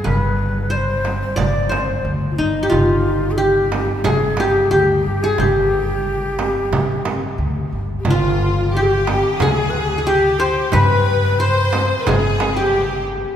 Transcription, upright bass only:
X:1
M:4/4
L:1/8
Q:1/4=90
K:none
V:1 name="Upright bass" clef=bass
G,,,4 G,,,2 D,, G,,, | G,,,4 G,,,2 D,, G,,, | G,,,4 G,,,2 D,, G,,, | G,,,4 D,,4 |
G,,4 G,,,4 |]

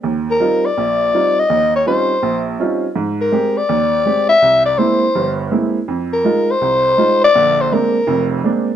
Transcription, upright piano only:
X:1
M:4/4
L:1/8
Q:"Swing" 1/4=164
K:Eb
V:1 name="Upright piano"
E,,2 [G,CEF] z B,,,2 [G,CEF] z | E,,2 [G,C_DEF] z B,,,2 [G,CDEF] z | A,,2 [A,CG] z E,,2 [A,CG] z | C,,2 [A,B,C=E] z [G,,,G,,]2 [A,B,CE] z |
F,,2 [A,EF] z C,,2 [A,EF] z | [B,,,D,]2 [A,B,CD] z [F,,,F,,]2 [A,B,CD] z |]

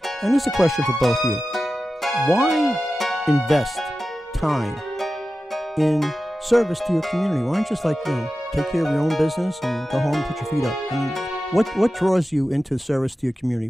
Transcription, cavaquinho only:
X:1
M:2/4
L:1/8
Q:"Swing" 1/4=118
K:F#
V:1 name="Cavaquinho"
[Acfg]2 [Acfg]2 | [FBdf]2 [FBdf]2 | [GBce]2 [GBce]2 | [Acfg]2 [Acfg] [cfg] |
[Acfa]2 [Acfa] [cfa] | [cd=ga]2 [cdga] [dga] | [F^Bdg]2 [FBdg] [Bdg] | [Gcde]2 [Gcde] [cde] |
[FAdf]2 [FAdf] [Adf] | [Adg]2 [ABdg] [Bdg] | [EGce]2 [EGce] [Gce] | [FAcf]2 [FAcf] [Acf] |]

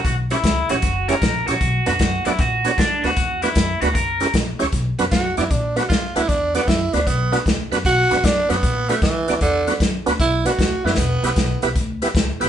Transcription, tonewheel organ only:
X:1
M:4/4
L:1/16
Q:"Swing" 1/4=154
K:Bm
V:1 name="Tonewheel organ"
z2 [CEGc] z3 [CEGc] z3 [CEGc] z3 [CEGc] z | z2 [B,DFB] z3 [B,DFd] z3 [B,DFc] z3 [B,DFB] z | z2 [B,DFB] z3 [B,DFB] z3 [CEG^A] z3 [CEGc] z | z2 [B,DFB] z3 [B,DFd] z3 [B,DFB] z3 [B,DFB] z |
z2 [B,DFd] z3 [B,DFB] z3 [B,DFB] z3 [B,DFB] z | z2 [B,DFB] z3 [B,DFB] z3 [B,DFB] z3 [B,DFd] z | z2 [B,DFB] z3 [B,DFB] z3 [B,DFB] z3 [B,DFB] z | z2 [B,EGB] z3 [B,EGB] z3 [B,EGB] z3 [B,EGB] z |]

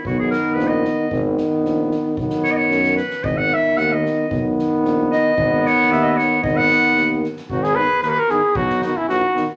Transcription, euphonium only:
X:1
M:2/4
L:1/8
Q:1/4=113
K:G#m
V:1 name="Euphonium" clef=bass
D,4 | D,4 | D,3 z | D,4 |
D,4 | D,4 | D,3 z | z D, z D, |
z D, z D, |]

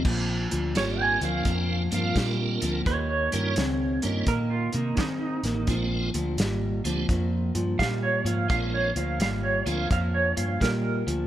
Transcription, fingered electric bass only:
X:1
M:4/4
L:1/8
Q:"Swing" 1/4=85
K:Bbmix
V:1 name="Fingered electric bass" clef=bass
B,,, D,, A,,, D,, F,, G,, B,, D,, | E,, G,, _D,, G,, B,, C, E, =A,,, | B,,, D,, A,,, D,, F,, G,, B,, A,, | B,,, D,, A,,, D,, F,, G,, B,, D,, |]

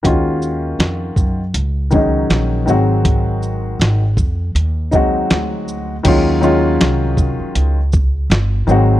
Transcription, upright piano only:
X:1
M:4/4
L:1/16
Q:"Swing 16ths" 1/4=80
K:Ebdor
V:1 name="Upright piano" clef=bass
[E,A,DFG]6- [E,A,DFG] z3 [E,G,A,DE]4 [E,G,A,CG]2- | [E,G,A,CG]4- [E,G,A,CG] z4 z [G,A,CEG]6 | [E,G,A,DF]2 [E,G,A,DF]6- [E,G,A,DF] z4 z [E,G,A,CG]2 |]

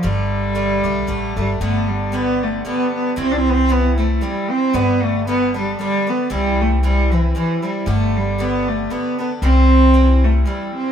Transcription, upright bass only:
X:1
M:3/4
L:1/8
Q:"Swing" 1/4=115
K:G
V:1 name="Upright bass" clef=bass
G,,,3 B,,, A,,, G,,, | G,,,4 z2 | C,,4 z2 | G,,,4 z2 |
C,,4 z2 | G,,,4 z2 | C,,4 z2 |]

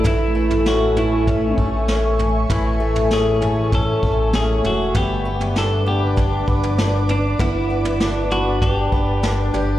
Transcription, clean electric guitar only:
X:1
M:4/4
L:1/8
Q:1/4=98
K:A
V:1 name="Clean electric guitar"
E2 F E2 z3 | z2 G2 A2 G F | =G2 A G2 z2 D | E3 F =G3 z |]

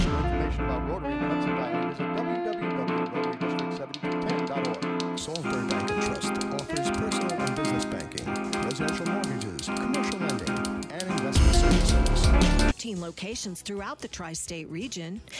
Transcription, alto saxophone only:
X:1
M:4/4
L:1/16
Q:"Swing 16ths" 1/4=170
K:Dm
V:1 name="Alto saxophone"
z2 F2 z6 z D2 z D2 | z2 F2 z4 F6 z2 | z16 | z16 |
z2 _A2 z6 z F2 z3 | z2 F F z _E4 z6 z | z16 | z16 |
z2 F2 z6 z D2 z D2 |]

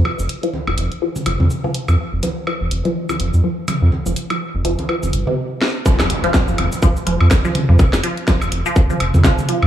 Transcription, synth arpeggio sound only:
X:1
M:4/4
L:1/16
Q:"Swing 16ths" 1/4=124
K:Cphr
V:1 name="Synth arpeggio sound" clef=bass
F, z2 F, z F, z2 F, z F, z2 F, z F, | z2 F, z F, z2 F, z F, z2 F, z F, z | z F, z F, z2 F, z F, z2 C, z4 | F, z2 F, z F, z2 F, z F, z2 F, z F, |
z2 F, z F, z2 F, z F, z2 F, z F, z |]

